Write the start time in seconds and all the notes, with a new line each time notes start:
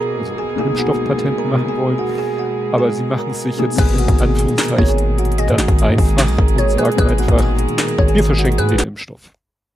Already playing: B2 A#3 D#4 G#4
0.00 A#4 A#5
0.38 G#4 G#5
0.56 B2 G#3 A#3 D#4 G#4 G#5
0.61 G#4
0.78 F#4 F#5
1.18 G#4 G#5
1.38 A#4 A#5
1.68 G#4 G#5
1.98 F#4 F#5
2.18 G#4 G#5
2.38 F#4 F#5
2.78 G#4 G#5
3.18 A#4 A#5
3.57 B2 A#3 D#4 G#4 G#5
3.76 G#1 A#2 B2 D#4 G#4 B4 G#5, kick, closed hi-hat, crash
3.81 G#4
3.89 closed hi-hat
3.98 F#4 F#5, closed hi-hat
4.08 G#1, kick, closed hi-hat
4.19 closed hi-hat
4.39 G#4 G#5, closed hi-hat
4.48 closed hi-hat
4.58 A#4 A#5, snare, clap, closed hi-hat
4.68 closed hi-hat
4.78 G#1 C#5, kick
4.88 G#4 G#5, closed hi-hat
4.98 closed hi-hat
5.18 F#4 F#5, closed hi-hat
5.25 closed hi-hat
5.32 closed hi-hat
5.38 G#4 D#5 G#5, closed hi-hat
5.48 G#2, closed hi-hat
5.58 G#1 F#4 F#5, snare, clap, closed hi-hat
5.68 G#1, kick, closed hi-hat
5.79 closed hi-hat
5.88 G#2
5.98 G#1 G#4 G#5, kick, open hi-hat
6.09 closed hi-hat
6.18 snare, clap, closed hi-hat
6.28 B1, closed hi-hat
6.38 G#1 A#4 A#5, kick
6.48 closed hi-hat
6.58 C#5, closed hi-hat
6.78 G#4 B4 G#5, closed hi-hat
6.85 closed hi-hat
6.92 closed hi-hat
6.96 G#1 A#2 B2 D#4 G#4 B4 G#5, kick, closed hi-hat
7.01 G#4
7.09 closed hi-hat
7.18 F#4 F#5, closed hi-hat
7.28 G#1, kick, closed hi-hat
7.39 closed hi-hat
7.58 G#4 G#5, closed hi-hat
7.68 closed hi-hat
7.78 A#4 A#5, snare, clap, closed hi-hat
7.88 closed hi-hat
7.98 G#1 C#5, kick
8.08 G#4 G#5, closed hi-hat
8.18 closed hi-hat
8.38 F#4 F#5, closed hi-hat
8.45 closed hi-hat
8.52 closed hi-hat
8.58 G#2 G#4 B4 G#5, closed hi-hat
8.69 closed hi-hat
8.73 G#1
8.78 F#4 F#5, snare, clap, closed hi-hat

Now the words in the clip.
also Impfstoffpatenten mhm. machen wollen. Aber sie machen es sich jetzt in Anführungszeichen dann einfach und sagen einfach, wir verschenken den Impfstoff.